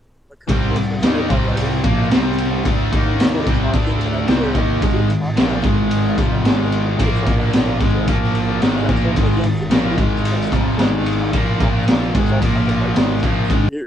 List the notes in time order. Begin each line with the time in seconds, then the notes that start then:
0.48 C2 C3 G3 C4, kick, ride
0.75 C2 C3 G3, ride
1.02 D#2 D#3 A#3 D#4, snare, ride
1.29 C2 C3 G3 C4, kick, ride
1.57 ride
1.83 A#1 A#2 F3 A#3, kick, ride
2.10 C2 C3 G3 C4, snare, ride
2.38 ride
2.64 D2 D3 A3 D4, kick, ride
2.92 D#2 D#3 A#3 D#4, kick, ride
3.20 snare, ride
3.47 C2 C3 G3 C4, kick, ride
3.73 D2 D3 A3 D4, kick, ride
4.01 ride
4.27 C2 C3 G3 C4, snare, ride
4.54 D#2 D#3 A#3 D#4, kick, ride
4.81 G#1 G#2 D#3 G#3, kick, ride
5.09 G#1 G#2 D#3, ride
5.36 A#1 A#2 F3 A#3, snare, ride
5.63 G#1 G#2 D#3 G#3, kick, ride
5.91 ride
6.17 F1 F2 C3 F3, kick, ride
6.44 G#1 G#2 D#3 G#3, snare, ride
6.72 ride
6.98 A#1 A#2 F3 A#3, kick, ride
7.26 A#1 A#2 F3 A#3, kick, ride
7.53 snare, ride
7.80 G#1 G#2 D#3 G#3, kick, ride
8.07 A#1 A#2 F3 A#3, kick, ride
8.35 ride
8.61 G#1 G#2 D#3 G#3, snare, ride
8.88 A#1 A#2 F3 A#3, kick, ride
9.15 G#1 G#2 D#3 G#3, kick, ride
9.43 G#1 G#2 D#3, ride
9.70 A#1 A#2 F3 A#3, snare, ride
9.96 G#1 G#2 D#3 G#3, kick, ride
10.25 ride
10.51 F1 F2 C3 F3, kick, snare, ride
10.79 G#1 G#2 D#3 G#3, snare, ride
11.06 ride
11.33 A#1 A#2 F3 A#3, kick, ride
11.60 A#1 A#2 F3 A#3, kick, ride
11.88 snare, ride
12.14 G#1 G#2 D#3 G#3, kick, ride
12.41 A#1 A#2 F3 A#3, kick, ride
12.69 ride
12.96 G#1 G#2 D#3 G#3, snare, ride
13.22 A#1 A#2 F3 A#3, kick, ride
13.49 G#1 G#2 D#3 G#3, kick, ride